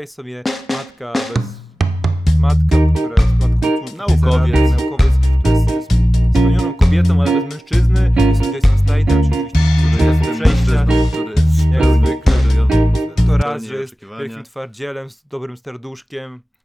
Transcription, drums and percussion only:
0.46 snare
0.69 snare
1.15 snare
1.36 mid tom
1.81 floor tom
2.04 floor tom
2.27 closed hi-hat
2.50 closed hi-hat
2.71 closed hi-hat
2.96 closed hi-hat
3.17 kick, cross-stick, closed hi-hat
3.41 closed hi-hat
3.63 closed hi-hat
3.87 closed hi-hat
4.08 closed hi-hat
4.31 closed hi-hat
4.56 closed hi-hat
4.78 closed hi-hat
4.99 kick, cross-stick, closed hi-hat
5.23 closed hi-hat
5.45 closed hi-hat
5.68 closed hi-hat
5.90 closed hi-hat
6.14 closed hi-hat
6.35 closed hi-hat
6.59 closed hi-hat
6.81 kick, cross-stick, closed hi-hat
7.05 closed hi-hat
7.26 closed hi-hat
7.51 closed hi-hat
7.73 closed hi-hat
7.96 closed hi-hat
8.20 closed hi-hat
8.43 closed hi-hat
8.64 kick, cross-stick, closed hi-hat
8.88 closed hi-hat
9.10 closed hi-hat
9.33 closed hi-hat
9.54 crash
9.79 closed hi-hat
9.99 closed hi-hat
10.23 closed hi-hat
10.45 kick, snare, closed hi-hat
10.69 closed hi-hat
10.91 open hi-hat
11.14 closed hi-hat
11.37 closed hi-hat
11.59 closed hi-hat
11.83 closed hi-hat
12.06 closed hi-hat
12.26 kick, snare, closed hi-hat
12.50 closed hi-hat
12.72 closed hi-hat
12.95 closed hi-hat
13.17 closed hi-hat

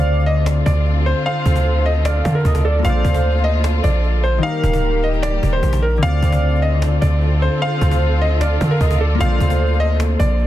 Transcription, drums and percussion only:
0.02 cajon slap
0.13 cajon slap
0.20 cajon slap
0.26 cajon slap
0.46 cajon slap
0.66 cajon bass
0.86 cajon slap
1.06 cajon slap
1.26 cajon slap
1.46 cajon bass
1.56 cajon bass
1.85 cajon slap
2.05 cajon slap
2.25 cajon bass
2.30 cajon slap
2.35 cajon slap
2.40 cajon slap
2.45 cajon bass
2.55 cajon bass
2.85 cajon bass
3.05 cajon bass
3.09 cajon slap
3.14 cajon bass
3.19 cajon slap
3.31 cajon slap
3.38 cajon slap
3.44 cajon slap
3.64 cajon slap
3.84 cajon bass
4.04 cajon slap
4.24 cajon slap
4.44 cajon slap
4.64 cajon bass
4.73 cajon bass
4.83 cajon slap
5.03 cajon slap
5.13 cajon slap
5.23 cajon slap
5.43 cajon bass
5.50 cajon slap
5.56 cajon slap
5.63 cajon bass
5.73 cajon bass
5.83 cajon slap
5.89 cajon slap
5.96 cajon slap
6.03 cajon bass
6.23 cajon bass
6.27 cajon slap
6.32 cajon bass
6.37 cajon slap
6.49 cajon slap
6.56 cajon slap
6.62 cajon slap
6.82 cajon slap
7.02 cajon bass
7.22 cajon slap
7.42 cajon slap
7.62 cajon slap
7.81 cajon bass
7.91 cajon bass
8.01 cajon slap
8.21 cajon slap
8.41 cajon slap
8.61 cajon bass
8.66 cajon slap
8.71 cajon slap
8.76 cajon slap
8.81 cajon bass
8.91 cajon bass
9.20 cajon bass
9.40 cajon bass
9.45 cajon slap
9.50 cajon bass
9.55 cajon slap
9.67 cajon slap
9.73 cajon slap
9.80 cajon slap
10.00 cajon slap
10.20 cajon bass
10.40 cajon slap

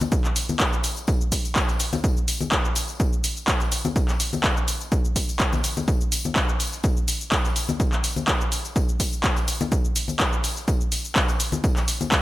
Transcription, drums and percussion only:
0.01 tambourine, high conga, cabasa
0.12 kick, tambourine, cabasa
0.25 clap, cabasa
0.36 open hi-hat, tambourine, cabasa
0.49 tambourine, high conga, cabasa
0.59 kick, clap, tambourine, cabasa
0.73 cabasa
0.83 open hi-hat, tambourine, cabasa
0.96 tambourine, cabasa
1.07 kick, tambourine, cabasa
1.21 cabasa
1.32 kick, open hi-hat, tambourine, cabasa
1.45 tambourine, cabasa
1.56 kick, clap, tambourine, cabasa
1.69 tambourine, cabasa
1.79 open hi-hat, tambourine, cabasa
1.93 tambourine, high conga, cabasa
2.04 kick, tambourine, cabasa
2.17 cabasa
2.28 open hi-hat, tambourine, cabasa
2.41 tambourine, high conga, cabasa
2.52 kick, clap, tambourine, cabasa
2.65 cabasa
2.75 open hi-hat, tambourine, cabasa
2.88 tambourine, cabasa
3.00 kick, tambourine, cabasa
3.13 cabasa
3.24 open hi-hat, tambourine, cabasa
3.36 tambourine, cabasa
3.48 kick, clap, tambourine, cabasa
3.60 tambourine, cabasa
3.71 open hi-hat, tambourine, cabasa
3.85 tambourine, high conga, cabasa
3.96 kick, tambourine, cabasa
4.09 clap, tambourine, cabasa
4.20 open hi-hat, tambourine, cabasa
4.33 tambourine, high conga, cabasa
4.44 kick, clap, tambourine, cabasa
4.57 cabasa
4.68 open hi-hat, tambourine, cabasa
4.80 tambourine, cabasa
4.92 kick, tambourine, cabasa
5.05 cabasa
5.16 kick, open hi-hat, tambourine, cabasa
5.29 tambourine, cabasa
5.40 kick, clap, tambourine, cabasa
5.53 tambourine, high conga, cabasa
5.64 open hi-hat, tambourine, cabasa
5.77 tambourine, high conga, cabasa
5.88 kick, tambourine, cabasa
6.01 cabasa
6.12 open hi-hat, tambourine, cabasa
6.24 tambourine, high conga, cabasa
6.36 kick, clap, tambourine, cabasa
6.49 cabasa
6.60 open hi-hat, tambourine, cabasa
6.72 tambourine, cabasa
6.83 kick, tambourine, cabasa
6.97 cabasa
7.08 open hi-hat, tambourine, cabasa
7.21 tambourine, cabasa
7.32 kick, clap, tambourine, cabasa
7.45 tambourine, cabasa
7.56 open hi-hat, tambourine, cabasa
7.69 tambourine, high conga, cabasa
7.80 kick, tambourine, cabasa
7.93 clap, cabasa
8.04 open hi-hat, tambourine, cabasa
8.16 tambourine, high conga, cabasa
8.28 kick, clap, tambourine, cabasa
8.41 cabasa
8.52 open hi-hat, tambourine, cabasa
8.65 tambourine, cabasa
8.76 kick, tambourine, cabasa
8.89 cabasa
9.00 kick, open hi-hat, tambourine, cabasa
9.12 tambourine, cabasa
9.24 kick, clap, tambourine, cabasa
9.36 tambourine, cabasa
9.48 open hi-hat, tambourine, cabasa
9.61 tambourine, high conga, cabasa
9.72 kick, tambourine, cabasa
9.85 cabasa
9.95 open hi-hat, tambourine, cabasa
10.08 tambourine, high conga, cabasa
10.20 kick, clap, tambourine, cabasa
10.33 cabasa
10.44 open hi-hat, tambourine, cabasa
10.56 tambourine, cabasa
10.68 kick, tambourine, cabasa
10.81 cabasa
10.92 open hi-hat, tambourine, cabasa
11.04 tambourine, cabasa
11.16 kick, clap, tambourine, cabasa
11.28 tambourine, cabasa
11.40 open hi-hat, tambourine, cabasa
11.52 tambourine, high conga, cabasa
11.64 kick, tambourine, cabasa
11.77 clap, tambourine, cabasa
11.88 open hi-hat, tambourine, cabasa
12.01 tambourine, high conga, cabasa
12.12 kick, clap, tambourine, cabasa

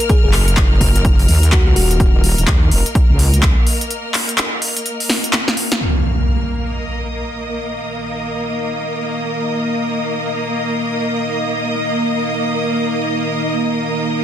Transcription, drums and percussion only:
0.00 closed hi-hat
0.09 kick, closed hi-hat
0.33 clap, open hi-hat
0.48 closed hi-hat
0.57 kick, clap, closed hi-hat
0.81 kick, open hi-hat
0.96 closed hi-hat
1.05 kick, closed hi-hat
1.19 open hi-hat
1.29 open hi-hat
1.43 closed hi-hat
1.52 kick, clap, closed hi-hat
1.76 open hi-hat
1.91 closed hi-hat
2.00 kick, closed hi-hat
2.24 open hi-hat
2.38 closed hi-hat
2.47 kick, clap, closed hi-hat
2.71 open hi-hat
2.86 closed hi-hat
2.95 kick, closed hi-hat
3.19 open hi-hat
3.34 closed hi-hat
3.43 kick, clap, closed hi-hat
3.67 open hi-hat
3.81 closed hi-hat
3.91 closed hi-hat
4.14 clap, open hi-hat
4.29 closed hi-hat
4.38 clap, closed hi-hat
4.62 open hi-hat
4.77 closed hi-hat
4.86 closed hi-hat
5.00 open hi-hat
5.10 snare, open hi-hat
5.24 closed hi-hat
5.33 snare, clap, closed hi-hat
5.48 snare
5.57 open hi-hat
5.72 snare, closed hi-hat

